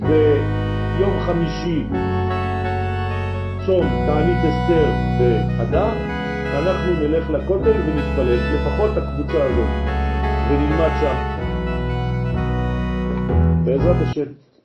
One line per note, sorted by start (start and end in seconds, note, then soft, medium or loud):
0.00 1.82 G#1 medium
0.00 1.82 G#2 medium
0.00 1.81 D#3 medium
0.00 1.82 G#3 soft
0.00 1.82 B3 soft
0.00 1.65 F#4 medium
0.00 1.83 F#4 medium
0.04 1.65 D#4 medium
0.04 1.65 B4 medium
1.70 1.80 B4 medium
1.89 3.70 F#1 medium
1.89 3.70 F#2 medium
1.89 3.69 C#3 medium
1.89 3.70 F#3 medium
1.89 3.70 A3 medium
1.89 2.82 F#4 medium
1.89 2.28 A4 medium
1.94 3.71 F#4 medium
1.94 2.26 C#5 medium
2.29 2.62 A4 medium
2.29 2.62 C#5 medium
2.29 2.62 E5 medium
2.64 3.53 A4 medium
2.64 3.33 C#5 medium
2.64 3.07 F#5 medium
3.10 3.34 D#5 medium
3.34 3.58 C#5 medium
3.58 3.79 E5 medium
3.78 4.70 B1 medium
3.78 4.70 B2 medium
3.78 4.69 E3 medium
3.78 4.70 F#3 soft
3.78 4.70 B3 soft
3.78 5.43 B4 medium
3.78 5.43 F#5 loud
3.82 4.71 F#4 medium
4.73 5.66 B1 medium
4.73 5.66 B2 medium
4.73 5.65 D#3 medium
4.73 5.66 F#3 soft
4.73 5.66 B3 medium
4.77 5.67 F#4 medium
5.49 5.70 D#5 medium
5.68 7.51 C#2 medium
5.68 7.52 C#2 medium
5.68 7.51 C#3 medium
5.68 7.50 E3 soft
5.68 7.51 B3 soft
5.68 7.52 C#4 medium
5.72 6.63 G#4 medium
5.72 7.52 G#4 medium
5.72 6.07 B4 medium
5.72 6.05 E5 medium
6.09 6.44 B4 medium
6.09 6.41 F#5 medium
6.45 7.35 B4 medium
6.45 6.90 E5 medium
6.45 6.88 G#5 loud
6.91 7.02 E5 medium
7.39 7.49 D#5 medium
7.58 9.40 C#2 medium
7.58 9.40 C#3 medium
7.58 9.39 E3 medium
7.58 9.39 B3 soft
7.58 9.40 C#4 medium
7.58 9.41 A4 medium
7.62 8.53 A4 medium
7.62 7.96 B4 medium
7.62 7.95 E5 medium
7.97 8.88 B4 medium
7.97 8.32 E5 medium
7.97 8.33 G#5 medium
8.32 9.23 E5 medium
8.32 8.76 A5 loud
8.80 8.90 G#5 medium
9.28 9.85 F#4 medium
9.28 10.18 G#4 medium
9.28 9.88 B4 medium
9.47 11.29 C#2 medium
9.47 11.29 C#3 medium
9.47 11.28 F#3 medium
9.47 11.29 A3 medium
9.47 11.29 C#4 soft
9.52 11.30 F#4 medium
9.86 10.69 F#4 medium
9.86 10.21 A4 medium
9.86 10.19 C#5 medium
10.22 11.12 G#4 medium
10.22 10.68 A4 medium
10.22 10.55 E5 medium
10.58 10.63 D#5 medium
10.70 11.36 F#4 medium
10.70 11.36 A4 medium
10.70 11.13 C#5 loud
11.16 11.21 D#5 medium
11.29 11.34 E5 medium
11.36 12.29 B1 medium
11.36 12.29 B2 medium
11.36 12.28 E3 medium
11.36 12.29 F#3 soft
11.36 12.29 B3 soft
11.36 12.31 B4 medium
11.36 11.51 F#5 medium
11.41 12.30 F#4 medium
11.66 11.76 E5 medium
11.89 12.10 F#5 medium
12.13 12.23 F#5 medium
12.25 12.36 E5 medium
12.32 13.25 B1 medium
12.32 13.26 B2 medium
12.32 13.24 D#3 soft
12.32 13.25 F#3 medium
12.32 13.26 B3 soft
12.32 13.26 F#4 medium
12.32 13.27 B4 medium
12.36 13.27 F#4 medium
12.36 13.04 D#5 medium
13.29 13.50 E2 medium
13.29 13.50 E3 medium
13.29 13.50 G#3 medium
13.29 13.50 B3 medium
13.29 13.50 F#4 medium
13.78 13.98 B1 medium
13.78 13.98 B2 medium
13.78 13.98 E3 soft
13.78 13.98 G#3 soft
13.78 13.98 B3 soft
13.78 14.13 B3 medium
13.78 13.98 F#4 medium
13.78 14.13 G#4 medium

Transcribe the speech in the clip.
ביום חמישי צום תענית אסתר באדר, אנחנו נלך לכותל ונתפלל, לפחות הקבוצה הזאת, ונלמד שם, בעזרת השם